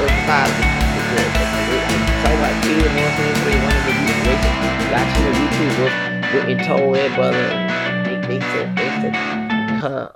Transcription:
0.08 D1 D2 A2 D3 F#4 F#5, kick, crash
0.26 D1 D2 A2 D3, crash
0.44 D1 D2 A2 D3, snare, crash
0.62 D1 D2 A2 D3 F#4 F#5, kick, crash
0.80 D1 D2 A2 D3, kick, crash
0.98 D2 A2 D3, crash
1.16 G1 D2 A2 D3 D4 D5, snare, crash
1.34 A1 A2 E3 A3 E4 E5, kick, crash
1.52 A1 A2 E3 A3, crash
1.71 A1 A2 E3 A3, crash
1.89 G1 A2 E3 A3, snare, crash
2.07 A1 A2 E3 A3, kick, crash
2.24 A1 A2 E3 A3, kick, crash
2.43 A1 A2 E3 A3, crash
2.62 A2 E3 A3, snare, crash
2.80 D1 D2 A2 D3, kick, crash
2.97 D1 D2 A2 D3 F#4 F#5, crash
3.16 D1 D2 A2 D3, crash
3.34 D1 D2 A2 D3, snare, crash
3.51 D1 D2 A2 D3 F#4 F#5, kick, crash
3.69 D1 D2 A2 D3 A4 A5, kick, crash
3.88 D2 A2 D3 G4 G5, crash
4.06 D1 D2 A2 D3 F#4 F#5, snare, crash
4.25 B1 D2 A2 D3 E4 E5, kick, crash
4.43 C2 C3 G3 C4, kick, snare
4.61 C2 C3 G3 C4, snare
4.79 A1 C3 G3 C4, snare
4.96 C2 C3 G3 C4, snare
5.15 C2 C3 G3 C4, kick, snare
5.33 C2 C3 G3 C4, snare
5.51 C2 C3 G3 C4, snare
5.69 C3 G3 C4, snare
5.87 B2 F#3 B3 D4 D5
6.05 B2 F#3
6.23 B2 F#3 B3 D4 D5
6.41 B2 F#3
6.59 B2 F#3 F#4 F#5
6.77 B2 F#3
6.94 B2 F#3 B3
7.13 B2 F#3 F#4 F#5
7.32 B2 F#3 B3 D4 D5
7.51 B2 F#3 E4 E5
7.68 B2 F#3 B3
7.86 B2 F#3 D4 D5
8.05 B2 F#3
8.23 B2 F#3
8.41 B2 F#3 B3
8.60 B2 F#3
8.77 D2 A2 D3 F#4 F#5
8.95 D2 A2
9.14 D2 A2 D3 F#4 F#5
9.33 D2 A2
9.50 D2 A2 A4 A5
9.68 D2 A2

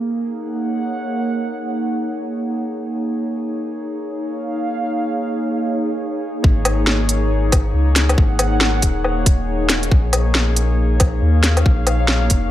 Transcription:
Already playing: A#3 D#4 G#4
0.19 F#5
0.35 C#5
4.12 F5
6.44 G#1 A#3, kick
6.65 closed hi-hat, low woodblock
6.87 snare
7.09 closed hi-hat
7.52 kick, closed hi-hat, low woodblock
7.74 C#2
7.88 F#5
7.96 snare, closed hi-hat
8.09 closed hi-hat, low woodblock
8.18 G#1, kick
8.39 closed hi-hat, low woodblock
8.61 snare
8.82 D#1, kick, closed hi-hat
9.04 low woodblock
9.26 kick, closed hi-hat
9.69 snare, closed hi-hat
9.83 closed hi-hat
9.91 A#1, kick
10.13 closed hi-hat, low woodblock
10.35 snare
10.56 closed hi-hat
11.00 F5, kick, closed hi-hat, low woodblock
11.22 D#2
11.44 snare, closed hi-hat
11.57 closed hi-hat, low woodblock
11.66 A#1, kick
11.87 closed hi-hat, low woodblock
12.08 snare
12.30 F1, kick, closed hi-hat

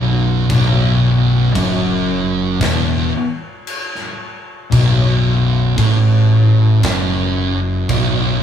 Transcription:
Already playing: B0 B1
0.50 B0 B1, kick, crash
1.54 F#1 F#2, kick, crash
2.60 E1 E2, kick, snare, crash
3.67 crash
3.95 snare
4.71 B0 B1, kick, crash
5.77 A1 A2, kick, crash
6.83 F#1 F#2, kick, snare, crash
7.89 B0 B1, kick, crash

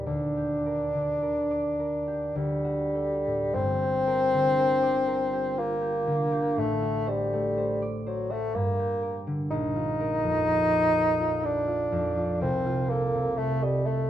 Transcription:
Already playing: D#2 A#2 G4 A#4
0.06 D2 D4
0.37 G4
0.66 A#4
0.95 D3
1.22 A#4
1.51 D5
1.79 A#4
2.07 G4
2.36 D2 G3
2.64 F#4
2.95 A4
3.26 A2
3.53 G1 G2 C4
3.82 G4
4.07 A#4
4.33 D3
4.59 A#4
4.82 D5
5.07 A#4
5.33 G4
5.57 A#3 F4
5.81 G4
6.07 D3
6.32 G4
6.56 A1 A2 A3
6.82 F#4
7.07 G3 C5
7.33 A3
7.58 C5
7.82 D5
8.06 F#3 C5
8.30 A3 F#4
8.55 G2 A#3
8.79 G4
9.03 A#4
9.27 D3
9.51 A#1 D#4
9.76 F4
10.00 A#4
10.23 F2
10.48 A#4
10.71 D5
10.95 A#4
11.20 F4
11.43 D4 D#4
11.67 F4
11.92 F2
12.17 F4
12.41 C2 C4
12.66 F4
12.90 A#3 A4
13.15 C3
13.37 A3 A4
13.63 G3 D#5
13.85 A3 A4

